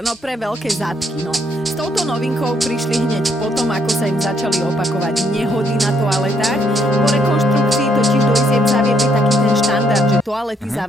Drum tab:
SH |x-xxxxx-|xxxxxxxx|x-xxxxx-|xxxxxxxx|